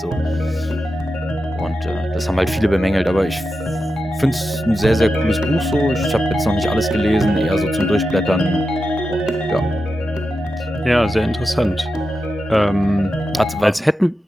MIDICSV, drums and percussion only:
0, 0, Header, 1, 2, 480
1, 0, Start_track
1, 0, Tempo, 591133
1, 96, Time_signature, 4, 2, 24, 8
1, 11052, End_track
2, 0, Start_track
2, 0, Title_t, "Kendang"
2, 94, Note_on_c, 9, 64, 53
2, 175, Note_off_c, 9, 64, 0
2, 218, Note_on_c, 9, 62, 14
2, 300, Note_off_c, 9, 62, 0
2, 341, Note_on_c, 9, 62, 12
2, 422, Note_off_c, 9, 62, 0
2, 575, Note_on_c, 9, 63, 39
2, 656, Note_off_c, 9, 63, 0
2, 813, Note_on_c, 9, 62, 13
2, 813, Note_on_c, 9, 64, 34
2, 894, Note_off_c, 9, 62, 0
2, 894, Note_off_c, 9, 64, 0
2, 934, Note_on_c, 9, 62, 13
2, 1015, Note_off_c, 9, 62, 0
2, 1056, Note_on_c, 9, 62, 13
2, 1056, Note_on_c, 9, 64, 33
2, 1137, Note_off_c, 9, 62, 0
2, 1137, Note_off_c, 9, 64, 0
2, 1169, Note_on_c, 9, 62, 18
2, 1250, Note_off_c, 9, 62, 0
2, 1294, Note_on_c, 9, 64, 31
2, 1375, Note_off_c, 9, 64, 0
2, 1531, Note_on_c, 9, 62, 12
2, 1613, Note_off_c, 9, 62, 0
2, 1776, Note_on_c, 9, 63, 29
2, 1857, Note_off_c, 9, 63, 0
2, 1893, Note_on_c, 9, 62, 13
2, 1974, Note_off_c, 9, 62, 0
2, 2008, Note_on_c, 9, 63, 38
2, 2008, Note_on_c, 9, 64, 47
2, 2089, Note_off_c, 9, 63, 0
2, 2089, Note_off_c, 9, 64, 0
2, 2126, Note_on_c, 9, 62, 16
2, 2207, Note_off_c, 9, 62, 0
2, 2244, Note_on_c, 9, 62, 15
2, 2326, Note_off_c, 9, 62, 0
2, 2492, Note_on_c, 9, 63, 39
2, 2573, Note_off_c, 9, 63, 0
2, 2740, Note_on_c, 9, 62, 11
2, 2740, Note_on_c, 9, 64, 31
2, 2821, Note_off_c, 9, 62, 0
2, 2821, Note_off_c, 9, 64, 0
2, 2851, Note_on_c, 9, 62, 15
2, 2933, Note_off_c, 9, 62, 0
2, 2975, Note_on_c, 9, 62, 16
2, 2975, Note_on_c, 9, 64, 33
2, 3056, Note_off_c, 9, 62, 0
2, 3056, Note_off_c, 9, 64, 0
2, 3090, Note_on_c, 9, 62, 17
2, 3171, Note_off_c, 9, 62, 0
2, 3218, Note_on_c, 9, 64, 28
2, 3299, Note_off_c, 9, 64, 0
2, 3456, Note_on_c, 9, 62, 13
2, 3537, Note_off_c, 9, 62, 0
2, 3684, Note_on_c, 9, 63, 29
2, 3765, Note_off_c, 9, 63, 0
2, 3803, Note_on_c, 9, 62, 15
2, 3885, Note_off_c, 9, 62, 0
2, 3928, Note_on_c, 9, 64, 88
2, 4009, Note_off_c, 9, 64, 0
2, 4048, Note_on_c, 9, 62, 27
2, 4130, Note_off_c, 9, 62, 0
2, 4175, Note_on_c, 9, 62, 23
2, 4256, Note_off_c, 9, 62, 0
2, 4406, Note_on_c, 9, 63, 76
2, 4487, Note_off_c, 9, 63, 0
2, 4648, Note_on_c, 9, 62, 23
2, 4648, Note_on_c, 9, 64, 64
2, 4729, Note_off_c, 9, 62, 0
2, 4729, Note_off_c, 9, 64, 0
2, 4776, Note_on_c, 9, 62, 23
2, 4857, Note_off_c, 9, 62, 0
2, 4891, Note_on_c, 9, 62, 23
2, 4891, Note_on_c, 9, 64, 55
2, 4972, Note_off_c, 9, 62, 0
2, 4972, Note_off_c, 9, 64, 0
2, 5013, Note_on_c, 9, 62, 31
2, 5094, Note_off_c, 9, 62, 0
2, 5128, Note_on_c, 9, 64, 54
2, 5210, Note_off_c, 9, 64, 0
2, 5378, Note_on_c, 9, 62, 21
2, 5459, Note_off_c, 9, 62, 0
2, 5609, Note_on_c, 9, 63, 70
2, 5690, Note_off_c, 9, 63, 0
2, 5740, Note_on_c, 9, 62, 21
2, 5821, Note_off_c, 9, 62, 0
2, 5854, Note_on_c, 9, 63, 58
2, 5854, Note_on_c, 9, 64, 82
2, 5935, Note_off_c, 9, 63, 0
2, 5935, Note_off_c, 9, 64, 0
2, 5978, Note_on_c, 9, 62, 24
2, 6059, Note_off_c, 9, 62, 0
2, 6103, Note_on_c, 9, 62, 24
2, 6184, Note_off_c, 9, 62, 0
2, 6338, Note_on_c, 9, 62, 31
2, 6338, Note_on_c, 9, 63, 75
2, 6419, Note_off_c, 9, 62, 0
2, 6419, Note_off_c, 9, 63, 0
2, 6578, Note_on_c, 9, 62, 22
2, 6578, Note_on_c, 9, 64, 54
2, 6660, Note_off_c, 9, 62, 0
2, 6660, Note_off_c, 9, 64, 0
2, 6706, Note_on_c, 9, 62, 20
2, 6787, Note_off_c, 9, 62, 0
2, 6827, Note_on_c, 9, 62, 21
2, 6827, Note_on_c, 9, 64, 62
2, 6909, Note_off_c, 9, 62, 0
2, 6909, Note_off_c, 9, 64, 0
2, 6945, Note_on_c, 9, 62, 27
2, 7026, Note_off_c, 9, 62, 0
2, 7301, Note_on_c, 9, 62, 19
2, 7382, Note_off_c, 9, 62, 0
2, 7539, Note_on_c, 9, 62, 20
2, 7539, Note_on_c, 9, 63, 61
2, 7620, Note_off_c, 9, 62, 0
2, 7620, Note_off_c, 9, 63, 0
2, 7663, Note_on_c, 9, 62, 23
2, 7744, Note_off_c, 9, 62, 0
2, 7781, Note_on_c, 9, 64, 48
2, 7862, Note_off_c, 9, 64, 0
2, 7898, Note_on_c, 9, 62, 14
2, 7979, Note_off_c, 9, 62, 0
2, 8022, Note_on_c, 9, 62, 13
2, 8103, Note_off_c, 9, 62, 0
2, 8255, Note_on_c, 9, 63, 36
2, 8336, Note_off_c, 9, 63, 0
2, 8498, Note_on_c, 9, 62, 13
2, 8498, Note_on_c, 9, 64, 35
2, 8579, Note_off_c, 9, 62, 0
2, 8579, Note_off_c, 9, 64, 0
2, 8730, Note_on_c, 9, 62, 13
2, 8730, Note_on_c, 9, 64, 38
2, 8811, Note_off_c, 9, 62, 0
2, 8811, Note_off_c, 9, 64, 0
2, 8863, Note_on_c, 9, 62, 15
2, 8944, Note_off_c, 9, 62, 0
2, 8978, Note_on_c, 9, 64, 34
2, 9059, Note_off_c, 9, 64, 0
2, 9223, Note_on_c, 9, 62, 11
2, 9304, Note_off_c, 9, 62, 0
2, 9457, Note_on_c, 9, 63, 34
2, 9538, Note_off_c, 9, 63, 0
2, 9586, Note_on_c, 9, 62, 14
2, 9667, Note_off_c, 9, 62, 0
2, 9704, Note_on_c, 9, 63, 30
2, 9704, Note_on_c, 9, 64, 43
2, 9785, Note_off_c, 9, 63, 0
2, 9785, Note_off_c, 9, 64, 0
2, 9823, Note_on_c, 9, 62, 14
2, 9904, Note_off_c, 9, 62, 0
2, 9944, Note_on_c, 9, 62, 16
2, 10026, Note_off_c, 9, 62, 0
2, 10186, Note_on_c, 9, 63, 42
2, 10267, Note_off_c, 9, 63, 0
2, 10421, Note_on_c, 9, 62, 13
2, 10421, Note_on_c, 9, 64, 29
2, 10502, Note_off_c, 9, 62, 0
2, 10502, Note_off_c, 9, 64, 0
2, 10542, Note_on_c, 9, 62, 14
2, 10623, Note_off_c, 9, 62, 0
2, 10665, Note_on_c, 9, 62, 15
2, 10665, Note_on_c, 9, 64, 36
2, 10746, Note_off_c, 9, 62, 0
2, 10746, Note_off_c, 9, 64, 0
2, 10791, Note_on_c, 9, 62, 17
2, 10873, Note_off_c, 9, 62, 0
2, 10905, Note_on_c, 9, 64, 42
2, 10987, Note_off_c, 9, 64, 0
2, 11052, End_track
0, 0, End_of_file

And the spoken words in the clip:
so. Und äh, das haben halt viele bemängelt, aber ich finde es ein sehr, sehr cooles Buch so. Ich habe jetzt noch nicht alles gelesen, eher so zum Durchblättern und ja. Ja, sehr interessant. Ähm, war, war, als hätten.